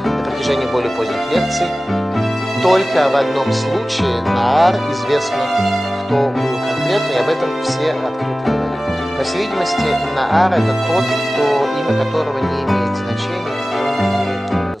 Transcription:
X:1
M:4/4
L:1/16
Q:"Swing 16ths" 1/4=114
K:Ddor
V:1 name="Violin section"
z2 d4 e2 f6 z2 | e8 c6 z2 | z2 d4 e2 f6 z2 | e8 c6 z2 |
z2 d4 e2 f6 z2 | e8 c6 z2 | z2 d4 e2 f6 z2 |]
V:2 name="Upright piano"
[CDFA]2 [CDFA]2 [CDFA]2 [CDFA]2 [CDFA]2 [CDFc]2 [CDFA]2 [CDFA]2 | [CEGA]2 [CEGA]2 [CEGc]2 [CEGA]2 [CEGA]2 [CEGA]2 [CEGA]2 [CEGB]2 | [B,DGB]2 [B,DGB]2 [B,DGB]2 [B,DGB]2 [B,DGd]2 [B,DGA]2 [B,DGd]2 [B,DGB]2 | [CEGA]2 [CEGB]2 [CEGA]2 [CEGc]2 [CEGA]2 [CEGA]2 [CEGA]2 [CEGA]2 |
[CDFA]2 [CDFA]2 [CDFA]2 [CDFA]2 [CDFA]2 [CDFB]2 [CDFB]2 [CDFG]2 | [CEGA]2 [CEGc]2 [CEGA]2 [CEGB]2 [CEGc]2 [CEGc]2 [CEGB]2 [CEGA]2 | [B,DGB]2 [B,DGB]2 [B,DGB]2 [B,DGA]2 [B,DGA]2 [B,DGd]2 [B,DGB]2 [B,DGB]2 |]
V:3 name="Upright piano" clef=bass
D,6 z8 z2 | A,,6 z8 z2 | G,,6 z8 z2 | C,6 z8 z2 |
D,6 z8 z2 | A,,6 z8 z2 | G,,6 z8 z2 |]
V:4 name="Cello" clef=bass
D,,3 E,,6- E,, D,,4 G,,2 | A,,3 B,,6- B,, A,,4 F,,2 | G,,3 A,,6- A,, G,,4 B,,2 | C,3 D,6- D, C,4 C,2 |
D,,3 E,,6- E,, D,,4 G,,2 | A,,3 B,,6- B,, A,,4 F,,2 | G,,3 A,,6- A,, G,,4 F,,2 |]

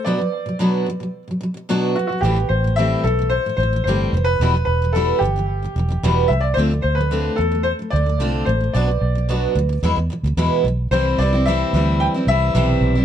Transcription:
X:1
M:4/4
L:1/16
Q:1/4=110
K:C
V:1 name="Upright piano"
d4 z8 z2 ^F F | G2 c2 e2 A2 c2 c2 c3 B- | B2 B2 A2 G8 e d | c2 c B3 A2 c2 d4 c2 |
d4 z12 | c2 d2 e4 g2 e6 |]
V:2 name="Steel-string acoustic guitar" clef=bass
[B,,^F,B,D^F] [B,,F,]2 [B,,F,] [B,,F,B,DF]2 [B,,F,] [B,,F,]2 [B,,F,] [B,,F,] [B,,F,] [B,,F,B,DF]2 [B,,F,] [B,,F,] | [A,,E,G,CG] [A,,E,]2 [A,,E,] [A,,E,G,CG]2 A,, [A,,E,]2 [A,,E,] [A,,E,] [A,,E,] [A,,E,G,CG]2 [A,,E,]2 | [E,,B,,E,G,B,E] [E,,B,,E,]2 [E,,B,,E,] [E,,B,,E,G,B,E]2 [E,,B,,E,] [E,,B,,E,]2 [E,,B,,E,] [E,,B,,E,] [E,,B,,E,] [E,,B,,E,G,B,E]2 [E,,B,,]2 | [D,A,CF] [D,A,]2 [D,A,] [D,A,CF]2 [D,A,] [D,A,]2 [D,A,] [D,A,] [D,A,] [D,A,CF]2 [D,A,] [D,A,] |
[B,,^F,B,D^F] [B,,F,]2 [B,,F,] [B,,F,B,DF]2 [B,,F,] [B,,F,] [E,,B,,E,^G,B,E] [E,,B,,E,] [E,,B,,E,] [E,,B,,E,] [E,,B,,E,G,B,E]2 [E,,B,,]2 | [C,E,G,CE]2 [E,G,CE] [G,CE] [C,E,G,CE]2 [E,G,CE]3 [G,CE] [E,G,CE]2 [C,E,G,CE]3 [G,CE] |]
V:3 name="Fingered electric bass" clef=bass
z16 | A,,,2 A,,,4 B,,,3 z A,,,2 G,,,2 F,,,2 | E,,,2 E,,,4 G,,,4 E,,,2 E,,,2 C,,2 | D,,2 D,,4 E,,3 z D,,2 C,,2 A,,,2 |
B,,,2 B,,,4 D,,2 E,, E,, z D,, E,, z B,,,2 | C,,2 C,,4 D,,3 z C,,2 B,,,2 B,,,2 |]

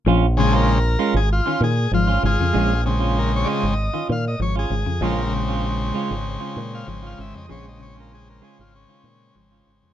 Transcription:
X:1
M:4/4
L:1/16
Q:1/4=97
K:Bbm
V:1 name="Transistor combo organ"
z2 A [=AB]4 _A F2 A2 F2 [FA]2- | [FA]2 z2 B d [=de]4 f e _d A3 | B2 z8 z f z f =e _e | d e d B A B A F D4 z4 |]
V:2 name="Transistor combo organ" clef=bass
z2 [D,A,C]2 z12 | z2 [D,A,C]6 z8 | [D,A,C]16 | [D,A,C]16 |]
V:3 name="Clean electric guitar"
[DF] z2 [DF] z2 [A,DF] z2 [DF] z3 [DF] z2 | [A,D] z2 [DF] z2 [A,DF] z2 [DF] z3 [DF] z2 | [A,DF] z2 [DF] z2 [A,DF] z2 [DF] z3 F z2 | [A,D] z2 [DF] z2 [A,DF] z2 [DF] z3 [DF] z2 |]
V:4 name="Clean electric guitar" clef=bass
F,2 D,2 z4 z E, E,2 F,2 D, D, | F,2 D,2 z4 z E, E,2 F,2 D, D, | F,2 D,2 z6 E,2 F,2 D, D, | F,2 D,2 z4 z E, E,2 F,2 D, D, |]
V:5 name="Fingered electric bass" clef=bass
B,,,6- B,,, A,,,2 z B,,2 A,,,2 A,,, F,, | B,,,6- B,,, A,,,2 z B,,2 A,,,2 A,,, F,, | B,,,6- B,,, A,,,2 z B,,2 A,,,2 A,,, F,, | B,,,6- B,,, A,,,2 z B,,2 A,,,2 A,,, F,, |]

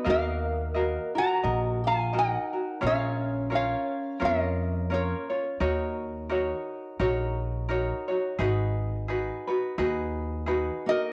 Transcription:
X:1
M:4/4
L:1/16
Q:"Swing" 1/4=86
K:Ebm
V:1 name="Resonator guitar played with a steel bar"
[Bf]6 [gb]4 [fa]2 [eg]4 | [df]4 [df]4 [Be]4 [Bd]3 z | z16 | z12 z2 [Be]2 |]
V:2 name="Ukulele"
[GBef]4 [GBef]2 [GB]2 [Be]4 [GBe]2 [GB]2 | [DFBd]4 [DFBd]4 [DFBd]4 [DFBd]2 [DFd]2 | [EGBd]4 [EGBd]4 [EGBd]4 [EGBd]2 [EGd]2 | [EGAc]4 [EGAc]2 [EGc]2 [EGAc]4 [EGAc]2 [EG]2 |]
V:3 name="Steel-string acoustic guitar"
B,6 G4 F2 E4 | D4 D4 B,4 B,3 z | z16 | z12 z2 B,2 |]
V:4 name="Upright bass" clef=bass
E,,8 B,,,8 | B,,,8 F,,8 | E,,8 B,,,8 | A,,,8 E,,8 |]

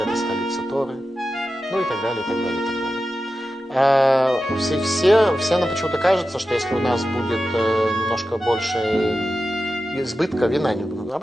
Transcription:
X:1
M:4/4
L:1/16
Q:"Swing 16ths" 1/4=108
K:Bbm
V:1 name="Harmonica"
B4 z4 a f =e _e d B B2- | B8- B2 z4 e d | e e d e e d e2 _f4 z2 A G | A B A B d B d2 d2 z2 g f g f |
f8 z8 |]
V:2 name="Reed electric piano"
[B,DFB]16 | [B,DFB]16 | [G,,B,D_FA]16 | [G,,B,D_FA]16 |
[F,,=A,CEG]8- [F,,A,CEG]2 [F,,A,CEG]6 |]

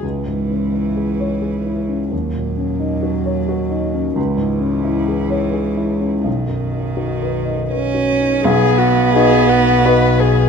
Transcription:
X:1
M:3/4
L:1/8
Q:1/4=86
K:C#m
V:1 name="Violin"
z6 | z6 | z6 | z6 |
G F G F B G |]
V:2 name="Grand piano"
(3C,, G,, C (3E G c (3G E C | (3D,, ^A,, C (3D F c (3F D C | (3C,, G,, C (3E G c (3G E C | (3B,,, F,, D (3F B d (3B F D |
B,,,2 [DFB]2 [DFB]2 |]
V:3 name="Cello" clef=bass
E,6 | F,6 | E,6 | D,4 C2 |
B,6 |]
V:4 name="Double bass" clef=bass
C,,6 | D,,6 | C,,6 | B,,,6 |
B,,,6 |]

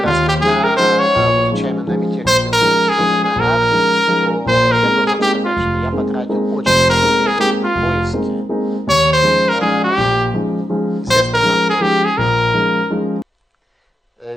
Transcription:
X:1
M:3/4
L:1/8
Q:"Swing" 1/4=163
K:Ebmix
V:1 name="Trumpet"
F G A B c d- | d2 z4 | c B2 A2 A | B4- B z |
c B2 A G F- | F2 z4 | c B2 A G F- | F2 z4 |
d c2 B A G- | G2 z4 | c B2 A G A | B4 z2 |]
V:2 name="Grand piano" clef=bass
E,,2 [F,A,DE] z [F,A,DE] z | [B,,,B,,]2 [F,A,DE] z [F,A,DE] z | B,,,2 [F,A,DE] z [F,A,DE] z | B,,,2 [F,A,DE] z [F,A,DE] z |
[B,,,B,,]2 [A,B,CE] z [A,B,CE] z | F,,,2 [A,B,CE] z [A,B,CE] z | [F,,,F,,]2 [A,B,CE] z [A,B,CE] z | F,,,2 [A,B,CE] z [A,B,CE] z |
E,,2 [F,A,DE] z [F,A,DE] z | [B,,,B,,]2 [F,A,DE] z [F,A,DE] z | B,,,2 [F,A,DE] z [F,A,DE] z | [B,,,B,,]2 [F,A,DE] z [F,A,DE] z |]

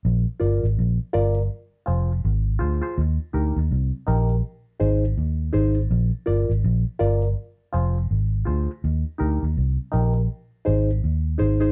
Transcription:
X:1
M:4/4
L:1/16
Q:"Swing 16ths" 1/4=82
K:Bbmix
V:1 name="Reed electric piano"
z2 [FBd] z3 [FBd] [Bd] z2 [FAc] z3 [FAc] [FAc] | z2 [EGB] z3 [EGB] [GB] z2 [EAc] z3 [EAc] [Ac] | z2 [FBd] z3 [FBd] [Bd] z2 [FAc] z3 [FAc] z | z2 [EGB] z3 [EGB] [GB] z2 [EAc] z3 [EAc] [EAc] |]
V:2 name="Fingered electric bass" clef=bass
B,,, z G,,, A,,, B,,, z G,,,2 z2 F,,,2 A,,,2 D,, z | E,, z D,, E,, C,, z B,,,2 z2 A,,,2 E,,2 A,,,2 | B,,, z G,,, A,,, B,,, z G,,,2 z2 F,,,2 A,,,2 D,, z | E,, z D,, E,, C,, z B,,,2 z2 A,,,2 E,,2 A,,,2 |]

